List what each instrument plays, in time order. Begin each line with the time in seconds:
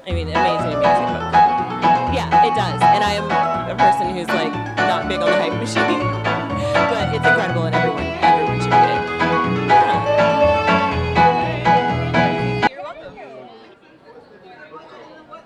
0.10 steel-string acoustic guitar E2, upright bass E2
0.34 steel-string acoustic guitar E3 G#3 B3 F#4, mandolin B3 F#4 E5 G#5, five-string banjo B3 E4
0.48 resonator guitar played with a steel bar D#5
0.59 upright bass B1, steel-string acoustic guitar B2, resonator guitar played with a steel bar E5
0.71 resonator guitar played with a steel bar D5
0.83 steel-string acoustic guitar E3 G#3 B3 F#4, mandolin B3 F#4 E5 G#5, five-string banjo B3 E4, resonator guitar played with a steel bar C#5
0.95 steel-string acoustic guitar B3 F#4, resonator guitar played with a steel bar C5
1.07 upright bass E2, steel-string acoustic guitar E2, resonator guitar played with a steel bar B4
1.20 resonator guitar played with a steel bar A4
1.32 steel-string acoustic guitar E3 G#3 B3 F#4, mandolin B3 F#4 E5 G#5, five-string banjo B3 E4, resonator guitar played with a steel bar G#4
1.46 steel-string acoustic guitar B3 F#4, resonator guitar played with a steel bar F#4
1.57 upright bass B1, steel-string acoustic guitar B2, resonator guitar played with a steel bar G#4
1.70 resonator guitar played with a steel bar A4
1.82 steel-string acoustic guitar E3 G#3 B3 F#4, mandolin B3 F#4 E5 G#5, five-string banjo B3 E4, resonator guitar played with a steel bar B4
1.95 steel-string acoustic guitar B3 F#4, resonator guitar played with a steel bar C5
2.07 upright bass E2, steel-string acoustic guitar E2, resonator guitar played with a steel bar B4
2.20 resonator guitar played with a steel bar A4
2.31 steel-string acoustic guitar E3 G#3 B3 F#4, mandolin B3 F#4 E5 G#5, five-string banjo B3 E4, resonator guitar played with a steel bar G#4
2.45 steel-string acoustic guitar B3 F#4, resonator guitar played with a steel bar F#4
2.55 upright bass B1, steel-string acoustic guitar B2, resonator guitar played with a steel bar G#4
2.70 resonator guitar played with a steel bar A4
2.80 steel-string acoustic guitar E3 G#3 B3 F#4, mandolin B3 F#4 E5 G#5, five-string banjo B3 E4, resonator guitar played with a steel bar B4
2.93 steel-string acoustic guitar B3 F#4, resonator guitar played with a steel bar C5
3.05 upright bass E2, steel-string acoustic guitar E2, resonator guitar played with a steel bar B4
3.18 resonator guitar played with a steel bar C5
3.29 steel-string acoustic guitar E3 G#3 B3 F#4, mandolin B3 F#4 E5 G#5, five-string banjo B3 E4, resonator guitar played with a steel bar C#5
3.43 resonator guitar played with a steel bar E5
3.54 upright bass B1, steel-string acoustic guitar B2
3.78 steel-string acoustic guitar C#3, mandolin B3 F#4 E5 G#5, five-string banjo B3 E4
4.04 upright bass D2, steel-string acoustic guitar D3
4.27 steel-string acoustic guitar D3 A3 D4 F#4, mandolin A3 F#4 D5 A5, five-string banjo A3 D4 F#4
4.41 steel-string acoustic guitar D4 F#4
4.53 upright bass A1, steel-string acoustic guitar A2, resonator guitar played with a steel bar A5
4.66 resonator guitar played with a steel bar G#5
4.77 steel-string acoustic guitar D3 A3 D4 F#4, mandolin A3 F#4 D5 A5, five-string banjo A3 D4 F#4, resonator guitar played with a steel bar F#5
4.90 resonator guitar played with a steel bar E5
5.01 upright bass D2, steel-string acoustic guitar D3, resonator guitar played with a steel bar F#5
5.15 resonator guitar played with a steel bar D5
5.26 steel-string acoustic guitar D3 A3 D4 F#4, mandolin A3 F#4 D5 A5, five-string banjo A3 D4 F#4, resonator guitar played with a steel bar C#5
5.39 steel-string acoustic guitar D4 F#4, resonator guitar played with a steel bar B4
5.50 upright bass A1, steel-string acoustic guitar A2, resonator guitar played with a steel bar A4
5.64 resonator guitar played with a steel bar G#4
5.75 steel-string acoustic guitar D3 A3 D4 F#4, mandolin A3 F#4 D5 A5, five-string banjo A3 D4 F#4, resonator guitar played with a steel bar B4
5.88 steel-string acoustic guitar D4 F#4, resonator guitar played with a steel bar C5
6.00 upright bass A1, steel-string acoustic guitar A2, resonator guitar played with a steel bar C#5
6.13 resonator guitar played with a steel bar A4
6.24 steel-string acoustic guitar E3 B3 C#4 E4, five-string banjo A3 C#4 E4, mandolin B3 E4 C#5 A5
6.37 steel-string acoustic guitar C#4 E4
6.50 upright bass E1, steel-string acoustic guitar G#2, resonator guitar played with a steel bar C#5
6.62 resonator guitar played with a steel bar D5
6.74 steel-string acoustic guitar F#2, five-string banjo A3 C#4 E4, mandolin B3 E4 C#5 A5, resonator guitar played with a steel bar E5
6.89 resonator guitar played with a steel bar F5
6.99 upright bass E1, steel-string acoustic guitar E2, resonator guitar played with a steel bar F#5
7.13 resonator guitar played with a steel bar B4
7.23 steel-string acoustic guitar E3 B3 E4 F#4, mandolin B3 E4 B4 F#5, five-string banjo B3 E4, resonator guitar played with a steel bar E5
7.36 steel-string acoustic guitar E4 F#4, resonator guitar played with a steel bar G#5
7.48 upright bass B1, steel-string acoustic guitar B2, resonator guitar played with a steel bar F#5
7.73 steel-string acoustic guitar E3 B3 E4 F#4, mandolin B3 E4 B4 F#5, five-string banjo B3 E4
7.85 steel-string acoustic guitar E4 F#4
7.97 steel-string acoustic guitar E2, upright bass E2, fiddle E4
8.21 steel-string acoustic guitar E3 G#3 B3 E4, mandolin B3 E4 B4 G#5, five-string banjo B3 E4, fiddle G#4
8.46 upright bass B1, steel-string acoustic guitar B2, resonator guitar played with a steel bar G#4
8.60 resonator guitar played with a steel bar A4
8.70 steel-string acoustic guitar E3 G#3 B3 E4, five-string banjo B3 E4, mandolin B3 E4 B4 G#5, resonator guitar played with a steel bar B4
8.83 resonator guitar played with a steel bar C5
8.95 upright bass E2, steel-string acoustic guitar E2, resonator guitar played with a steel bar B4
9.07 resonator guitar played with a steel bar G#4
9.19 steel-string acoustic guitar E3 G#3 B3 E4, mandolin B3 E4 B4 G#5, five-string banjo B3 E4, resonator guitar played with a steel bar E4
9.32 steel-string acoustic guitar B3 E4, resonator guitar played with a steel bar F#4
9.44 upright bass B1, steel-string acoustic guitar F#2, resonator guitar played with a steel bar G#4
9.56 resonator guitar played with a steel bar A4
9.68 steel-string acoustic guitar G#2, mandolin B3 E4 B4 G#5, five-string banjo B3 E4, resonator guitar played with a steel bar B4
9.80 resonator guitar played with a steel bar C5
9.92 upright bass A1, steel-string acoustic guitar A2, fiddle A4, resonator guitar played with a steel bar C#5
10.06 resonator guitar played with a steel bar D5
10.17 steel-string acoustic guitar E3 A3 C#4 E4, mandolin A3 E4 C#5 A5, five-string banjo A3 C#4 E4, resonator guitar played with a steel bar E5
10.29 steel-string acoustic guitar C#4 E4, resonator guitar played with a steel bar D5
10.40 upright bass E2, steel-string acoustic guitar G#2, resonator guitar played with a steel bar C#5
10.54 resonator guitar played with a steel bar A4
10.67 steel-string acoustic guitar F#2, mandolin A3 E4 C#5 A5, five-string banjo A3 C#4 E4
10.78 resonator guitar played with a steel bar C#5
10.91 upright bass E1, steel-string acoustic guitar E2, fiddle G#4, resonator guitar played with a steel bar B4
11.15 steel-string acoustic guitar E3 G#3 B3 E4, mandolin B3 E4 B4 G#5, five-string banjo B3 E4, fiddle F#4
11.28 steel-string acoustic guitar B3 E4
11.40 upright bass B1, steel-string acoustic guitar B2, fiddle E4
11.53 fiddle G#4
11.64 steel-string acoustic guitar E3 G#3 B3 E4, mandolin B3 E4 B4 G#5, five-string banjo B3 E4
11.77 steel-string acoustic guitar B3 E4, resonator guitar played with a steel bar F#5
11.88 upright bass E1, steel-string acoustic guitar E2, resonator guitar played with a steel bar E5
12.13 steel-string acoustic guitar E3 G#3 B3 E4, mandolin B3 E4 B4 G#5, five-string banjo B3 E4, fiddle G#4
12.27 steel-string acoustic guitar B3 E4
12.38 upright bass B1, steel-string acoustic guitar B2
12.62 upright bass C#2, steel-string acoustic guitar E3 G#3 B3, mandolin B3 E4 B4 G#5, five-string banjo B3 E4